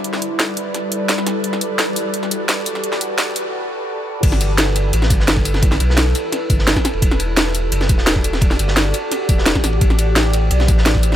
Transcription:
Already playing: G3 E4 A4 B4 D5
0.04 closed hi-hat
0.13 snare
0.22 closed hi-hat
0.39 snare, closed hi-hat
0.57 closed hi-hat
0.74 snare, closed hi-hat
0.92 closed hi-hat
1.09 snare, closed hi-hat
1.18 snare
1.26 E3 F#4 G4, snare, closed hi-hat
1.44 closed hi-hat
1.53 snare
1.61 closed hi-hat, tambourine
1.79 snare, closed hi-hat
1.96 closed hi-hat, tambourine
2.14 closed hi-hat
2.23 snare
2.31 closed hi-hat, tambourine
2.49 snare, closed hi-hat
2.66 closed hi-hat, tambourine
2.75 snare
2.84 closed hi-hat
2.92 snare
3.01 closed hi-hat, tambourine
3.18 snare, closed hi-hat
3.36 closed hi-hat, tambourine
4.23 G1 E4 A4 B4, kick, closed hi-hat, crash, ride
4.32 snare
4.41 closed hi-hat, ride, tambourine
4.58 snare, closed hi-hat, ride
4.76 closed hi-hat, ride, tambourine
4.93 A1, closed hi-hat, ride
5.02 snare
5.10 G1, kick, closed hi-hat, ride, tambourine
5.20 snare
5.28 snare, closed hi-hat, ride
5.37 kick
5.45 closed hi-hat, ride, tambourine
5.54 snare
5.62 kick, closed hi-hat, ride
5.72 snare
5.80 B1, closed hi-hat, ride, tambourine
5.90 snare
5.97 snare, closed hi-hat, ride
6.15 closed hi-hat, ride, tambourine
6.32 snare, closed hi-hat, ride
6.50 G1, kick, closed hi-hat, ride, tambourine
6.59 snare
6.67 snare, closed hi-hat, ride
6.76 kick, snare, ride
6.85 F#4 G4 D5, snare, closed hi-hat, ride, tambourine
6.93 E1, ride
7.02 E1, kick, closed hi-hat, ride
7.11 snare
7.19 closed hi-hat, ride, tambourine
7.36 snare, closed hi-hat, ride
7.55 closed hi-hat, ride, tambourine
7.72 F#1, closed hi-hat, ride
7.81 snare
7.89 E1, kick, closed hi-hat, ride, tambourine
7.98 snare
8.06 snare, closed hi-hat, ride
8.16 kick
8.24 closed hi-hat, ride, tambourine
8.33 snare
8.41 kick, closed hi-hat, ride
8.51 snare
8.59 G1, closed hi-hat, ride, tambourine
8.68 snare
8.76 snare, closed hi-hat, ride
8.94 closed hi-hat, ride, tambourine
9.11 snare, closed hi-hat, ride
9.29 E1, kick, closed hi-hat, ride, tambourine
9.38 snare
9.46 snare, closed hi-hat, ride
9.55 kick, snare, ride
9.64 A1 B4 C5, snare, closed hi-hat, ride, tambourine
9.73 ride
9.81 A1, kick, closed hi-hat, ride
9.90 snare
9.99 closed hi-hat, ride, tambourine
10.16 snare, closed hi-hat, ride
10.33 closed hi-hat, ride, tambourine
10.51 B1, closed hi-hat, ride
10.60 snare
10.68 A1, kick, closed hi-hat, ride, tambourine
10.78 snare
10.86 snare, closed hi-hat, ride
10.95 kick
11.03 closed hi-hat, ride, tambourine
11.12 snare

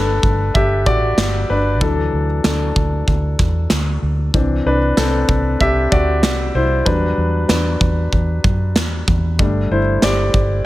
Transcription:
Already playing: G1 G3 A3 D4 A4 B4
0.23 G1, kick
0.54 G1 G4 E5, kick
0.86 A1 F#4 D5, kick
1.17 G1, snare, clap
1.50 G1 D4 B4
1.81 D2 E3 F#3 D4 A4, kick
2.13 D2
2.44 D2 D4 A4, snare, clap
2.76 D2, kick
3.08 D2, kick
3.39 E2, kick, snare
3.70 D2, snare, clap
4.02 D2
4.34 C2 E3 C4 D4, kick
4.65 C2 D4 B4
4.97 C2 C4 A4, snare, clap
5.29 C2, kick
5.61 C2 G4 E5, kick
5.92 D2 F#4 D5, kick
6.23 C2, snare, clap
6.55 C2 E4 C5
6.85 E2 F#3 G3 D4 B4, kick
7.17 E2
7.49 E2 D4 B4, snare, clap
7.81 E2, kick
8.12 E2, kick
8.44 F#2, kick
8.76 E2, snare, clap
9.08 E2, kick
9.39 G1 G3 A3 D4, kick
9.71 G1 E4 C5
10.02 G1 G4 D5, snare, clap
10.34 G1, kick

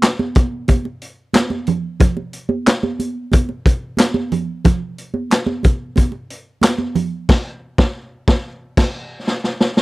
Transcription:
0.02 snare, clap, closed hi-hat, muted conga
0.19 muted conga, high conga
0.35 kick, closed hi-hat, high conga
0.68 kick, closed hi-hat, muted conga, high conga
0.85 muted conga
1.02 closed hi-hat
1.33 snare, clap, closed hi-hat, high conga
1.50 muted conga, high conga
1.67 closed hi-hat, low conga
2.00 kick, closed hi-hat, muted conga, low conga
2.17 muted conga
2.33 closed hi-hat
2.49 high conga
2.67 snare, clap, closed hi-hat, muted conga
2.83 muted conga, high conga
2.99 closed hi-hat, high conga
3.32 kick, closed hi-hat, high conga
3.49 muted conga
3.66 kick, closed hi-hat
3.97 snare, clap, closed hi-hat, high conga
4.14 muted conga, high conga
4.32 closed hi-hat, low conga
4.65 kick, closed hi-hat, muted conga, low conga
4.98 closed hi-hat
5.14 high conga
5.31 snare, clap, closed hi-hat, muted conga
5.46 high conga
5.63 kick, closed hi-hat, high conga
5.96 kick, closed hi-hat, muted conga, high conga
6.12 muted conga
6.30 closed hi-hat
6.61 snare, clap, closed hi-hat, high conga
6.78 high conga
6.95 closed hi-hat, low conga
7.29 kick, snare, crash
7.78 kick, snare
8.28 kick, snare
8.77 kick, snare, crash
9.27 snare
9.44 snare
9.61 snare
9.77 snare

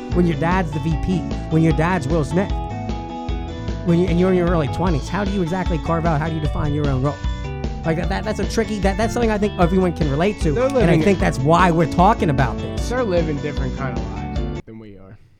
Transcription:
Already playing: B3 D4 F#4 G4
0.11 A1 A2 E3 G3 C#4 E4 G4, kick, closed hi-hat
0.31 G3 C#4 D4 E4 B4, open hi-hat
0.42 C#2
0.51 A1 E3 G3 C#4 E4, kick, snare, closed hi-hat
0.72 G1 C#4 A4, open hi-hat
0.91 A1 C#4 G4, kick, closed hi-hat
1.10 C#2 G3 A3 C#4 E4 F#4, open hi-hat
1.30 A1 E3 G3 C#4 E4 G4, kick, snare, closed hi-hat
1.50 F#1 G3 B3 C#4 E4 G4, open hi-hat
1.70 E1 E3 G#3 B3 E4 G#4, kick, closed hi-hat
1.89 G#3 B3 D4 E4 B4, open hi-hat
2.00 G#1
2.09 E1 E3 G#3 B3 E4, kick, snare, closed hi-hat
2.30 F#1 C#4 A4, open hi-hat
2.50 E1 B3 G#4, kick, closed hi-hat
2.69 G#1 G#3 A3 B3 E4 F#4, open hi-hat
2.88 E3 G#3 B3 E4 G#4, kick, snare, closed hi-hat
3.09 G#3 B3 E4 G#4, open hi-hat
3.29 E1 E3 G#3 B3 E4 G#4, kick, closed hi-hat
3.48 G#3 B3 D4 E4 B4, open hi-hat
3.58 A1
3.68 G#1 E3 G#3 B3 E4, kick, snare, closed hi-hat
3.88 F#1 C#4 A4, open hi-hat
4.08 G#1 B3 G#4, kick, snare
4.18 snare
4.27 B1 G#3 A3 B3 E4 F#4
4.37 high tom
4.47 G#1 E3 G#3 B3 E4 G#4, kick, mid tom
4.67 G#1 G#3 B3 E4 G#4, floor tom
4.76 floor tom
4.87 A1 E4 C#5, kick, crash
5.06 C#4 A4, hi-hat pedal, open hi-hat
5.26 E4 B4, kick, snare, hi-hat pedal, open hi-hat
5.46 C#4 A4, hi-hat pedal, open hi-hat
5.66 C#4 A4, kick, hi-hat pedal, open hi-hat
5.85 E1 A3 F#4, hi-hat pedal, open hi-hat
6.05 kick, snare, hi-hat pedal, open hi-hat
6.25 F#1 G3 E4, hi-hat pedal, open hi-hat
6.45 G1 F#4 D5, kick, hi-hat pedal, open hi-hat
6.64 D4 B4, hi-hat pedal, open hi-hat
6.84 F#4 C#5, kick, snare, hi-hat pedal, open hi-hat
7.04 D4 B4, hi-hat pedal, open hi-hat
7.24 B1 D4 B4, kick, hi-hat pedal, open hi-hat
7.44 C#2 B3 G4, hi-hat pedal, open hi-hat
7.64 D2, kick, snare, hi-hat pedal, open hi-hat
7.83 C#2 A3 F#4, hi-hat pedal, open hi-hat
8.04 D2 F4 D5, kick, hi-hat pedal, open hi-hat
8.23 C#4 A4, hi-hat pedal, open hi-hat
8.43 D4 B4, kick, snare, hi-hat pedal, open hi-hat
8.63 C#4 A4, hi-hat pedal, open hi-hat
8.83 D4 A4, kick, hi-hat pedal, open hi-hat
9.03 B1 A3 F4, hi-hat pedal, open hi-hat
9.22 kick, snare, hi-hat pedal, open hi-hat
9.42 D2 G3 E4, hi-hat pedal, open hi-hat
9.62 E2 D4 B4, kick, hi-hat pedal, open hi-hat
9.81 B3 G4, hi-hat pedal, open hi-hat
10.01 D4 B4, kick, snare, hi-hat pedal, open hi-hat
10.21 C#4 A4, hi-hat pedal, open hi-hat
10.41 G2 B3 G4, kick, hi-hat pedal, open hi-hat
10.60 A2 A3 F#4, hi-hat pedal, open hi-hat
10.81 B2, kick, snare
11.00 G1 G3 E4, snare
11.10 snare
11.19 A1 A2 E3 A3 C#4 E4 C#5, kick, hi-hat pedal, open hi-hat
11.39 A3 C#4 E4 A4, hi-hat pedal, open hi-hat
11.59 A2 E3 A3 C#4 E4 B4, kick, snare, hi-hat pedal, open hi-hat
11.78 A3 C#4 E4 A4, hi-hat pedal, open hi-hat
11.98 E3 A3 C#4 E4 A4, kick, hi-hat pedal, open hi-hat
12.18 E1 A3 C#4 E4 F#4, hi-hat pedal, open hi-hat
12.38 A2 E3 A3 C#4 E4, kick, snare, hi-hat pedal, open hi-hat
12.58 F#1 G3 E4, hi-hat pedal, open hi-hat
12.78 G1 G2 D3 F#3 B3 D4 F#4 D5, kick, hi-hat pedal, open hi-hat
12.97 F#3 B3 D4 B4, hi-hat pedal, open hi-hat
13.17 G2 D3 F#3 B3 D4 F#4 C#5, kick, snare, hi-hat pedal, open hi-hat
13.36 F#3 B3 D4 B4, hi-hat pedal, open hi-hat
13.56 B1 D3 F#3 B3 D4 B4, kick, hi-hat pedal, open hi-hat
13.75 C#2 F#3 B3 D4 G4, hi-hat pedal, open hi-hat
13.95 D2 G2 D3 F#3 B3 D4, kick, snare, hi-hat pedal, open hi-hat
14.16 C#2 A3 F#4, hi-hat pedal, open hi-hat
14.36 D2 D3 A3 B3 F4 D5, kick, hi-hat pedal, open hi-hat
14.55 C#4 F4 A4, hi-hat pedal, open hi-hat

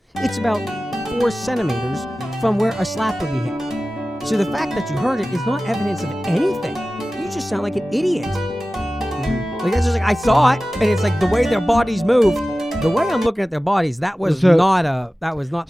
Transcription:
0.15 G2 G4
0.29 B4
0.40 G3 A3 B3
0.55 G4
0.65 D3 F#4
0.91 G3 A3 B3 G4
1.05 A4
1.17 A2 G4
1.42 G3 A3 C4
1.56 F#4
1.67 E2 G4
1.92 G3 A3 C4
2.18 C3 E4
2.33 G4
2.42 G3 C4 E4
2.60 E4
2.68 G2 D4
2.94 G3 C4 E4
3.09 F#4
3.20 D3 E4
3.45 D4 E4 F#4
3.60 D4
3.70 A2 E4
3.96 D4 E4 F#4
4.20 D3 F#4
4.34 A4
4.47 A3 D4 F#4
4.58 F#4
4.71 A2 E4
4.97 A3 D4 F#4
5.23 C3 G4
5.35 B4
5.47 G3 C4 E4
5.59 A4
5.74 G2 G4
5.98 G3 C4 E4 A4
6.24 D3 G4
6.36 B4
6.48 A3 D4 F#4
6.63 G4
6.74 A2 F#4
6.98 A3 D4 F#4 A4
7.12 G4
7.25 G2
7.50 G3 B3 D4
7.75 D3
7.99 G3 B3 D4
8.23 G1 G3 G4
8.35 B4
8.49 G4 A4 B4
8.60 G4
8.74 D2 D3 F#4
9.00 G4 A4 B4
9.11 F#4
9.23 A1 A3 E4
9.52 G4 A4 C5
9.59 F#4
9.72 E2 E3 G4
10.00 G4 A4 C5
10.23 C2 C4 B4
10.35 A4
10.49 G4 C5 E5
10.61 B4
10.73 G2 G3 C5
10.84 B4
10.98 G4 A4 C5 E5
11.07 G4
11.21 D2 D4 F#4
11.33 E4
11.45 D4 D5 E5 F#5
11.73 A1 A3
11.98 D5 E5 F#5
12.22 D2 D4 D5
12.36 C5
12.48 A4 D5 F#5
12.60 D5
12.71 A1 A3 E5
12.82 D5
12.97 A4 C5 D5 F#5
13.10 B4
13.22 C4 A4

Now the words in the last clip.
it's about four centimeters from where a slap would be hit. So the fact that you heard it is not evidence of anything. You just sound like an idiot. Mm-hmm. Like that's just like I saw it, and it's like the way their bodies moved. The way I'm looking at their bodies, that was So- not a that was not.